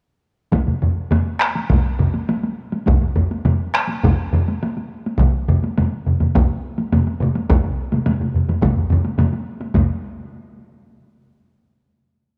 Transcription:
0.52 taiko medium
0.52 taiko low-mid medium
0.52 taiko mid medium
0.52 taiko high medium
0.67 taiko low-mid medium
0.67 taiko mid medium
0.82 taiko low-mid medium
0.82 taiko mid medium
1.11 taiko low-mid medium
1.11 taiko mid medium
1.11 taiko high medium
1.40 taiko rim medium
1.55 taiko high soft
1.70 taiko medium
1.70 taiko low-mid medium
1.70 taiko mid medium
1.70 taiko high medium
1.99 taiko low-mid medium
1.99 taiko mid medium
2.14 taiko high soft
2.29 taiko high medium
2.43 taiko high soft
2.72 taiko high soft
2.87 taiko medium
2.87 taiko low-mid medium
2.87 taiko mid medium
2.87 taiko high medium
3.02 taiko low-mid medium
3.02 taiko mid medium
3.16 taiko low-mid medium
3.16 taiko mid medium
3.31 taiko high soft
3.45 taiko low-mid medium
3.45 taiko mid medium
3.45 taiko high medium
3.74 taiko rim medium
3.89 taiko high soft
4.03 taiko medium
4.03 taiko low-mid medium
4.03 taiko mid medium
4.03 taiko high medium
4.33 taiko low-mid medium
4.33 taiko mid medium
4.48 taiko high soft
4.63 taiko high medium
4.77 taiko high soft
5.06 taiko high soft
5.19 taiko medium
5.19 taiko low-mid medium
5.19 taiko mid medium
5.19 taiko high medium
5.48 taiko low-mid medium
5.48 taiko mid medium
5.64 taiko high soft
5.78 taiko low-mid medium
5.78 taiko mid medium
5.78 taiko high medium
6.07 taiko low-mid medium
6.07 taiko mid medium
6.20 taiko low-mid medium
6.20 taiko mid medium
6.20 taiko high soft
6.35 taiko medium
6.35 taiko low-mid medium
6.35 taiko mid medium
6.35 taiko high medium
6.78 taiko high soft
6.92 taiko low-mid medium
6.92 taiko mid medium
6.92 taiko high medium
7.07 taiko high soft
7.20 taiko low-mid medium
7.20 taiko mid medium
7.35 taiko high medium
7.49 taiko medium
7.49 taiko low-mid medium
7.49 taiko mid medium
7.49 taiko high medium
7.64 taiko low-mid medium
7.64 taiko mid medium
7.92 taiko low-mid medium
7.92 taiko mid medium
7.92 taiko high medium
8.06 taiko low-mid medium
8.06 taiko mid medium
8.06 taiko high medium
8.20 taiko low-mid medium
8.20 taiko mid medium
8.34 taiko low-mid medium
8.34 taiko mid medium
8.48 taiko low-mid medium
8.48 taiko mid medium
8.48 taiko high medium
8.62 taiko medium
8.62 taiko low-mid medium
8.62 taiko mid medium
8.62 taiko high medium
8.76 taiko low-mid medium
8.76 taiko mid medium
8.90 taiko low-mid medium
8.90 taiko mid medium
9.05 taiko high soft
9.18 taiko low-mid medium
9.18 taiko mid medium
9.18 taiko high medium
9.33 taiko high soft
9.61 taiko high soft
9.74 taiko medium
9.74 taiko low-mid medium
9.74 taiko mid medium
9.74 taiko high medium

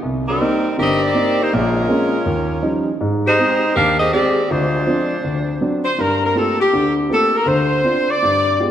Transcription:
0.03 0.35 C2 medium
0.28 0.75 G3 medium
0.28 0.75 C4 medium
0.28 0.75 D#4 medium
0.28 0.75 A#4 medium
0.40 0.65 A#3 soft
0.40 0.66 C4 soft
0.40 0.66 D#4 soft
0.78 1.10 G1 medium
0.78 1.10 G2 medium
0.78 1.01 C4 medium
0.78 1.01 G4 medium
0.78 1.01 A#4 medium
0.78 1.03 D#5 loud
1.01 1.39 C4 medium
1.01 1.39 G4 medium
1.01 1.39 A#4 medium
1.01 1.39 D5 medium
1.14 1.40 A#3 medium
1.14 1.40 C4 soft
1.14 1.40 D#4 medium
1.41 1.54 A#3 medium
1.41 1.53 D#4 medium
1.41 1.54 G4 medium
1.41 1.53 C5 medium
1.53 1.85 A#1 medium
1.53 1.85 A#2 medium
1.53 2.27 G#3 medium
1.53 2.88 C#4 medium
1.53 2.88 F4 medium
1.53 2.88 A#4 medium
1.89 2.14 G#3 medium
1.89 2.14 A#3 soft
1.89 2.14 C4 soft
1.89 2.15 C#4 medium
2.26 2.58 D#2 medium
2.62 2.88 F3 soft
2.62 2.88 G3 soft
2.62 2.88 C#4 soft
2.62 2.88 D#4 medium
3.01 3.33 G#2 medium
3.26 3.73 G#3 medium
3.26 3.72 D#4 medium
3.26 3.73 G4 medium
3.26 3.72 C5 medium
3.38 3.63 G#3 soft
3.38 3.64 C4 soft
3.38 3.64 G4 medium
3.75 4.08 D#2 medium
3.75 3.98 D4 medium
3.75 3.98 G4 medium
3.75 3.98 A#4 medium
3.75 3.97 F5 loud
3.99 4.11 C4 medium
3.99 4.12 G4 medium
3.99 4.11 G#4 medium
3.99 4.12 D#5 medium
4.13 4.38 G#3 soft
4.13 4.38 C4 soft
4.13 4.48 C4 medium
4.13 4.47 G4 medium
4.13 4.38 G4 medium
4.13 4.48 G#4 medium
4.13 4.47 D5 medium
4.50 4.82 D2 medium
4.50 5.24 G#3 medium
4.50 5.62 D4 medium
4.50 5.24 F4 medium
4.50 5.62 C5 medium
4.87 5.12 F3 soft
4.87 5.12 C4 soft
4.87 5.12 D4 soft
5.24 5.56 D2 medium
5.61 5.86 F#3 soft
5.61 5.86 C4 soft
5.61 5.87 D4 medium
5.85 5.97 C5 medium
5.98 6.30 G2 medium
5.98 6.23 A#4 medium
6.25 6.36 A#4 medium
6.35 6.61 A3 soft
6.35 6.61 A#3 soft
6.35 6.61 C4 soft
6.35 6.61 F4 soft
6.35 6.61 G4 soft
6.35 6.60 A4 medium
6.60 6.95 G4 medium
6.73 7.05 D2 medium
6.73 7.05 D3 medium
7.09 7.35 A3 soft
7.09 7.35 A#3 soft
7.09 7.35 C4 soft
7.09 7.35 F4 soft
7.09 7.35 G4 medium
7.09 7.34 A4 medium
7.36 7.48 A#4 medium
7.46 7.79 D2 medium
7.46 7.79 D3 medium
7.46 8.08 C5 medium
7.84 8.10 C4 soft
7.84 8.10 D4 soft
7.84 8.10 F4 medium
8.11 8.60 D5 loud
8.22 8.54 G2 medium
8.60 8.71 G#3 soft
8.60 8.71 B3 soft
8.60 8.71 F4 soft
8.60 8.71 G4 soft

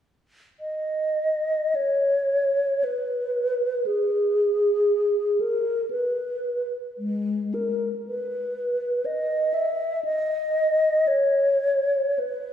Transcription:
0.60 1.77 D#5 soft
1.75 2.85 C#5 soft
2.84 3.88 B4 soft
3.86 5.42 G#4 soft
5.40 5.90 A#4 soft
5.90 6.73 B4 soft
6.98 7.55 G#3 soft
7.54 7.89 A#4 soft
8.07 9.07 B4 soft
9.05 9.55 D#5 medium
9.54 10.04 E5 medium
10.04 11.09 D#5 medium
11.07 12.21 C#5 medium
12.19 12.53 B4 soft

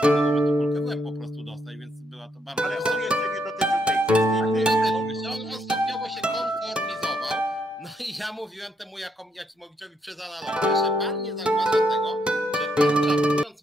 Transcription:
0.00 3.08 D3 medium
0.00 1.07 E3 medium
0.00 0.30 B3 soft
0.00 0.56 E4 soft
0.00 0.82 G4 soft
0.00 1.08 B4 soft
0.00 1.69 E5 medium
0.04 1.89 D5 medium
2.58 2.85 B4 medium
2.85 4.90 B4 medium
3.11 4.95 D5 medium
3.61 3.87 G5 loud
3.87 4.45 G5 medium
4.09 7.27 A2 medium
4.15 4.45 A5 medium
4.45 4.65 G5 medium
4.66 6.10 A5 loud
5.70 7.25 G5 medium
6.23 7.95 E5 medium
6.76 7.03 D5 medium
7.03 8.88 D5 medium
7.31 10.05 G5 medium
10.42 11.87 A5 soft
10.47 12.20 E5 soft
10.47 12.02 G5 soft
10.52 11.65 B4 soft
10.52 12.37 D5 soft
10.62 13.43 G3 soft
10.62 12.99 G4 medium
10.62 11.45 A4 soft
11.46 11.72 A4 medium
11.66 12.26 B4 soft
11.72 13.43 A4 medium
12.26 13.43 B4 medium
12.54 12.80 D5 medium
12.77 13.43 D3 soft
12.77 12.89 D5 medium
12.89 12.96 D5 soft
12.96 13.02 D5 medium
13.03 13.09 D5 soft
13.10 13.17 D5 medium
13.18 13.23 D5 soft
13.23 13.30 D5 medium
13.30 13.37 D5 soft
13.38 13.43 D5 medium

